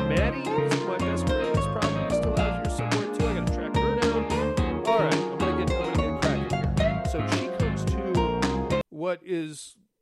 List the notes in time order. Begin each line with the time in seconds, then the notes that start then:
Already playing: C#2 C#3 F3 C#4 D#4 F4 C5
0.03 muted clean electric guitar stroke
0.17 F3 C4 D#4, kick, closed hi-hat
0.30 muted clean electric guitar stroke
0.44 A#4, muted clean electric guitar stroke, closed hi-hat
0.58 C#3 F3 C4 D#4
0.72 F3 C#4 D#4 C5, muted clean electric guitar stroke, snare, clap, closed hi-hat
0.86 muted clean electric guitar stroke
0.99 F2 F3 C4 D#4 C#5, closed hi-hat
1.13 muted clean electric guitar stroke
1.27 F3 C#4 D#4 A#4 C5, muted clean electric guitar stroke, kick, closed hi-hat
1.40 F3 C4 D#4 A#4
1.54 G#1 C#5, muted clean electric guitar stroke, kick, closed hi-hat
1.68 muted clean electric guitar stroke
1.82 G#1 F3 C#4 D#4 C5 C#5, snare, clap, closed hi-hat
1.96 F3 C4 D#4
2.09 A#1 G#3 A#3 D4 F4 A#4 D5, muted clean electric guitar stroke, closed hi-hat
2.23 muted clean electric guitar stroke, kick
2.37 A#1 A#3 D4 G#4 F5, kick, closed hi-hat
2.51 muted clean electric guitar stroke
2.65 muted clean electric guitar stroke, kick, closed hi-hat
2.78 A#2 A#3 D4 G#4
2.92 G#3 D4 F4 G#4, muted clean electric guitar stroke, snare, clap, closed hi-hat
3.06 muted clean electric guitar stroke
3.19 A#1 A#3 D4 G#4, kick, open hi-hat
3.33 muted clean electric guitar stroke
3.47 G#3 D4 F4 A#4, muted clean electric guitar stroke, kick, closed hi-hat
3.61 muted clean electric guitar stroke
3.74 C#2 A#4, kick, closed hi-hat
3.89 muted clean electric guitar stroke
4.02 D2 G#3 D4 F4 A#4, snare, clap, closed hi-hat
4.15 A#3 D4 G#4
4.29 D2 A#3 D4 G#4 C5, open hi-hat
4.43 muted clean electric guitar stroke
4.57 D#2 D#3 F#3 C#4 F4 F#4 G#4, kick, closed hi-hat
4.71 muted clean electric guitar stroke
4.75 A#4
4.85 A#4, muted clean electric guitar stroke, closed hi-hat
4.99 D#3 C#4 F#4 G#4
5.12 F#3 C#4 F4 G#4, muted clean electric guitar stroke, snare, clap, closed hi-hat
5.26 muted clean electric guitar stroke
5.39 D#2 C#4 F#4 G#4 C#5, closed hi-hat
5.54 muted clean electric guitar stroke
5.67 F#3 C#4 F4 A#4 C5, muted clean electric guitar stroke, kick, closed hi-hat
5.81 C#4 F#4 G#4 A#4
5.94 D#2 C#5, muted clean electric guitar stroke, kick, closed hi-hat
6.08 muted clean electric guitar stroke
6.22 C#2 F#3 C#4 F4 G#4 D#5, muted clean electric guitar stroke, snare, clap, closed hi-hat
6.35 C#4 F#4 G#4
6.50 F#1 F5, muted clean electric guitar stroke, closed hi-hat
6.63 muted clean electric guitar stroke, kick
6.77 G#1 F#3 G#3 C4 F4 A#4 C5 F5, kick, closed hi-hat
6.91 muted clean electric guitar stroke
7.05 muted clean electric guitar stroke, kick, closed hi-hat
7.19 G#2 F#3 C4 F4
7.32 F#3 C4 F4 C5, snare, clap, closed hi-hat
7.46 muted clean electric guitar stroke
7.60 G#1 F#3 C4 F4, kick, closed hi-hat
7.74 muted clean electric guitar stroke
7.87 F#3 C4 F4 C5, muted clean electric guitar stroke, kick, closed hi-hat
8.01 muted clean electric guitar stroke
8.15 A#1 A#4, kick, closed hi-hat
8.29 muted clean electric guitar stroke
8.42 C2 F#3 C4 F4 G#4, snare, clap, closed hi-hat
8.56 muted clean electric guitar stroke
8.70 C#2 C#3 F3 C#4 D#4 F4 C5, closed hi-hat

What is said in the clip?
Maddie is my best friend is probably still out here somewhere too. I got to track her down. All right, I'm to get I'm to get cracking here. So she comes to what is